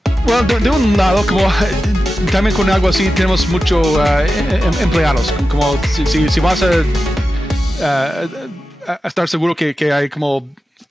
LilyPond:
<<
  \new Staff \with { instrumentName = "Supersaw synth" } { \time 4/4 \key cis \minor \tempo 4 = 135 <e' gis' cis'' e''>16 gis'16 gis'16 r16 gis'16 gis'16 <dis' gis' bis' dis''>16 gis'16 gis'16 <dis' gis' bis' dis''>16 gis'16 gis'16 <dis' gis' bis' dis''>16 gis'16 gis'16 <gis' a' cis'' gis''>16 | fis'16 fis'16 <fis' a' cis'' fis''>16 fis'16 fis'16 r16 fis'16 fis'16 <e' gis' cis'' e''>16 gis'16 gis'16 gis'16 <dis' e' gis' dis''>16 gis'16 gis'16 gis'16 | <fis' a' cis'' fis''>16 fis'16 fis'16 r16 fis'16 fis'16 <fis' b' dis'' fis''>16 b'16 b'16 <dis' fis' b' dis''>16 b'16 b'16 <fis' b' dis'' fis''>16 b'16 b'16 <a' cis'' e'' a''>16 | a'16 a'16 <gis' cis'' e'' gis''>16 a'16 a'16 r16 a'16 a'16 <cis'' gis'' a'' cis'''>16 fis'16 fis'16 fis'16 <cis'' gis'' a'' cis'''>16 fis'16 fis'16 fis'16 |
cis'''16 r8 cis'''8 r2 r8. | }
  \new Staff \with { instrumentName = "Synth arpeggio sound" } { \time 4/4 \key cis \minor cis'16 r16 e'16 cis'16 r16 e'16 cis'16 r16 gis'16 bis16 r16 gis'16 bis16 r16 gis'16 bis16 | r16 gis'16 cis'16 r16 gis'16 cis'16 r16 gis'16 cis'16 r16 e'16 cis'16 r16 e'16 cis'16 r16 | gis'16 cis'16 r16 gis'16 cis'16 r16 gis'16 cis'16 r16 fis'16 b16 r16 fis'16 b16 r16 fis'16 | cis'16 r16 a'16 cis'16 r16 a'16 cis'16 r16 gis'16 cis'16 r16 gis'16 cis'16 r16 gis'16 cis'16 |
cis'16 r8 cis'8 r2 r8. | }
  \new Staff \with { instrumentName = "Analog synth pad" } { \clef bass \time 4/4 \key cis \minor <cis e gis dis'>16 <cis e gis dis'>8 <cis e gis dis'>8 <cis e gis dis'>16 <cis e gis dis'>8 <bis, dis gis dis'>16 <bis, dis gis dis'>8 <bis, dis gis dis'>8 <bis, dis gis dis'>8 r16 | <cis gis a fis'>16 <cis gis a fis'>8 <cis gis a fis'>8 <cis gis a fis'>16 <cis gis a fis'>8 <cis e gis dis'>16 <cis e gis dis'>8 <cis e gis dis'>8 <cis e gis dis'>8 r16 | <cis gis a fis'>16 <cis gis a fis'>8 <cis gis a fis'>8 <cis gis a fis'>16 <cis gis a fis'>8 <dis fis b fis'>16 <dis fis b fis'>8 <dis fis b fis'>8 <dis fis b fis'>8 r16 | <cis e a e'>16 <cis e a e'>8 <cis e a e'>8 <cis e a e'>16 <cis e a e'>8 <cis gis a fis'>16 <cis gis a fis'>8 <cis gis a fis'>8 <cis gis a fis'>8 r16 |
<cis e dis' gis'>8 r2. r8 | }
  \new Staff \with { instrumentName = "Analog synth bass" } { \clef bass \time 4/4 \key cis \minor r16 cis,16 r16 cis,16 r16 cis,16 cis,16 cis,16 r16 gis,,16 r16 gis,,16 r8 gis,,16 fis,,16 | r16 fis,,16 r16 fis,,16 r16 fis,,16 fis,,16 fis,,16 r16 cis,16 r16 cis,16 r8 cis,16 b,,16 | r16 fis,,16 r16 fis,,16 r16 fis,,16 fis,,16 fis,,16 r16 b,,16 r16 b,,16 r8 b,,16 a,,16 | r16 a,,16 r16 a,,16 r16 a,,16 a,,16 a,,16 r16 a,,16 r16 a,,16 r8 a,,16 a,,16 |
cis,16 r8 cis,8 r2 r8. | }
  \new DrumStaff \with { instrumentName = "Drums" } \drummode { \time 4/4 <hh bd>16 hh16 hho16 hh16 <hc hh bd>16 hh16 hho16 hh16 <hh bd>16 hh16 <hho bd>16 hh16 <hc hh bd>16 hh16 hho16 hh16 | <hh bd>16 hh16 hho16 hh16 <hc hh bd>16 hh16 hho16 hh16 <hh bd>16 hh16 <hc hho>8 <hc hh bd>16 hh16 hho16 hh16 | <hh bd>16 hh16 hho16 hh16 <hc hh bd>16 hh16 hho16 hh16 <hh bd>16 hh16 <hho bd>16 hh16 <hc hh bd>16 hh16 hho16 hh16 | <hh bd>16 hh16 hho16 hh16 <hc hh bd>16 hh16 hho8 <hh bd>16 hh16 <hc hho>8 <hc hh bd>16 hh16 hho16 hh16 |
<bd sn>8. <cymc bd>16 r4 r4 r4 | }
>>